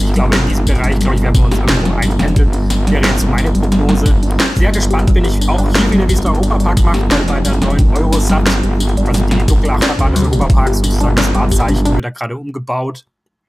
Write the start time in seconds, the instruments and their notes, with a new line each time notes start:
Already playing: wobble bass G1
0.00 synth arpeggio sound D4
0.16 wobble bass G1, synth arpeggio sound G3, closed hi-hat
0.33 synth arpeggio sound G3, snare, closed hi-hat
0.50 wobble bass G1, synth arpeggio sound G3, closed hi-hat
0.67 synth arpeggio sound G4, kick, closed hi-hat, tambourine
0.75 closed hi-hat
0.84 wobble bass G1, synth arpeggio sound D4, closed hi-hat
0.92 closed hi-hat
1.01 synth arpeggio sound G3, closed hi-hat, tambourine
1.18 synth arpeggio sound G3, closed hi-hat
1.35 wobble bass G1, synth arpeggio sound G3, kick, closed hi-hat, tambourine
1.51 synth arpeggio sound G4, snare, closed hi-hat
1.68 wobble bass F1, synth arpeggio sound D4, snare, closed hi-hat
1.85 synth arpeggio sound G3, snare, closed hi-hat
2.02 wobble bass G1, synth arpeggio sound G3, closed hi-hat, tambourine
2.11 closed hi-hat
2.19 wobble bass F1, synth arpeggio sound G3, snare, closed hi-hat
2.28 closed hi-hat
2.36 wobble bass G1, synth arpeggio sound G4, kick, closed hi-hat
2.53 synth arpeggio sound D4, closed hi-hat
2.70 synth arpeggio sound G3, snare, closed hi-hat, tambourine
2.87 wobble bass G1, synth arpeggio sound G3, snare, closed hi-hat
3.04 synth arpeggio sound G3, snare, closed hi-hat
3.21 wobble bass G1, synth arpeggio sound G4, closed hi-hat
3.38 synth arpeggio sound D4, closed hi-hat, tambourine
3.46 closed hi-hat
3.55 wobble bass G1, synth arpeggio sound G3, closed hi-hat
3.63 closed hi-hat
3.72 synth arpeggio sound G3, snare, closed hi-hat, tambourine
3.89 synth arpeggio sound G3, snare, closed hi-hat
4.06 wobble bass G1, synth arpeggio sound G4, kick, closed hi-hat, tambourine
4.23 synth arpeggio sound D4, closed hi-hat
4.40 synth arpeggio sound G3, snare, closed hi-hat
4.57 wobble bass G1, synth arpeggio sound G3, kick, closed hi-hat
4.74 synth arpeggio sound G3, closed hi-hat, tambourine
4.82 closed hi-hat
4.91 synth arpeggio sound G4, closed hi-hat
4.99 closed hi-hat
5.07 wobble bass G1, synth arpeggio sound G3, kick, closed hi-hat
5.24 synth arpeggio sound G4, closed hi-hat
5.41 synth arpeggio sound D4, closed hi-hat, tambourine
5.58 wobble bass G1, synth arpeggio sound D4, closed hi-hat
5.75 synth arpeggio sound G3, snare, closed hi-hat
5.92 wobble bass G1, synth arpeggio sound G3, closed hi-hat
6.09 synth arpeggio sound G4, kick, closed hi-hat, tambourine
6.18 closed hi-hat
6.26 wobble bass G1, synth arpeggio sound D4, closed hi-hat
6.35 closed hi-hat
6.43 synth arpeggio sound D4, closed hi-hat, tambourine
6.60 synth arpeggio sound G3, closed hi-hat
6.77 wobble bass G1, synth arpeggio sound G3, kick, closed hi-hat, tambourine
6.94 synth arpeggio sound G4, snare, closed hi-hat
7.11 wobble bass F1, synth arpeggio sound D4, snare, closed hi-hat
7.28 synth arpeggio sound D4, snare, closed hi-hat
7.45 wobble bass G1, synth arpeggio sound G3, closed hi-hat, tambourine
7.53 closed hi-hat
7.62 wobble bass F1, synth arpeggio sound G3, snare, closed hi-hat
7.70 closed hi-hat
7.79 wobble bass G1, synth arpeggio sound G4, kick, closed hi-hat
7.96 synth arpeggio sound D4, closed hi-hat
8.13 synth arpeggio sound D4, snare, closed hi-hat, tambourine
8.29 wobble bass G1, synth arpeggio sound G3, snare, closed hi-hat
8.46 synth arpeggio sound G3, snare, closed hi-hat
8.63 wobble bass G1, synth arpeggio sound G4, closed hi-hat
8.80 synth arpeggio sound D4, closed hi-hat, tambourine
8.89 closed hi-hat
8.97 wobble bass G1, synth arpeggio sound D4, closed hi-hat
9.06 closed hi-hat
9.14 synth arpeggio sound G3, snare, closed hi-hat, tambourine
9.31 synth arpeggio sound G3, snare, closed hi-hat
9.40 closed hi-hat
9.48 wobble bass G1, synth arpeggio sound G4, kick, closed hi-hat, tambourine
9.65 synth arpeggio sound D4, closed hi-hat
9.82 synth arpeggio sound D4, snare, closed hi-hat
9.99 wobble bass D2, synth arpeggio sound G3, kick, closed hi-hat
10.16 synth arpeggio sound G3, closed hi-hat, tambourine
10.24 closed hi-hat
10.33 synth arpeggio sound G4, closed hi-hat, tambourine
10.41 closed hi-hat
10.50 wobble bass G1, synth arpeggio sound G3, kick, closed hi-hat
10.67 synth arpeggio sound G4, closed hi-hat
10.84 synth arpeggio sound D4, closed hi-hat, tambourine
11.01 wobble bass G1, synth arpeggio sound D4, closed hi-hat
11.18 synth arpeggio sound G3, snare, closed hi-hat
11.34 wobble bass G1, synth arpeggio sound G3, closed hi-hat
11.52 synth arpeggio sound G4, kick, closed hi-hat, tambourine
11.60 closed hi-hat
11.68 wobble bass G1, synth arpeggio sound D4, closed hi-hat
11.77 closed hi-hat
11.85 synth arpeggio sound D4, closed hi-hat, tambourine